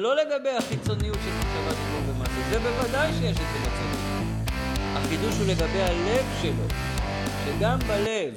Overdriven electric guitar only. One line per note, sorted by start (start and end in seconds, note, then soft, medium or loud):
1.13 1.41 A2 medium
1.13 1.41 E3 loud
1.13 1.42 A3 loud
1.42 1.97 G2 medium
1.42 1.97 D3 medium
1.42 1.97 G3 medium
1.97 2.20 A2 medium
1.97 2.20 E3 medium
2.25 2.52 C3 loud
2.25 2.52 G3 medium
2.25 2.53 C4 loud
2.54 3.08 G2 medium
2.54 3.08 D3 loud
2.54 3.08 G3 loud
3.08 3.31 A2 medium
3.08 3.31 E3 medium
3.35 3.64 A2 medium
3.35 3.65 E3 loud
3.35 3.64 A3 loud
3.64 4.19 G2 medium
3.64 4.19 D3 medium
3.64 4.19 G3 medium
4.20 4.42 A2 medium
4.20 4.42 E3 medium
4.47 4.74 C3 loud
4.47 4.75 G3 loud
4.47 4.75 C4 loud
4.75 5.30 G2 medium
4.75 5.30 D3 loud
4.75 5.30 G3 loud
5.31 5.53 A2 medium
5.31 5.54 E3 medium
5.59 5.86 A2 medium
5.59 5.86 E3 loud
5.59 5.86 A3 loud
5.86 6.41 G2 medium
5.86 6.41 D3 medium
5.86 6.41 G3 medium
6.42 6.64 A2 medium
6.42 6.64 E3 medium
6.70 6.97 C3 medium
6.70 6.97 G3 medium
6.70 6.97 C4 loud
6.97 7.52 G2 medium
6.97 7.52 D3 medium
6.97 7.53 G3 loud
7.52 7.75 A2 medium
7.52 7.75 E3 medium
7.80 8.06 A2 loud
7.80 8.06 E3 loud
7.80 8.06 A3 loud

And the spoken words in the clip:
לא לגבי החיצוניות של מחשבה, דיבור ומעשה, זה בוודאי שיש את זה בצדיק. החידוש הוא לגבי הלב שלו, שגם בלב,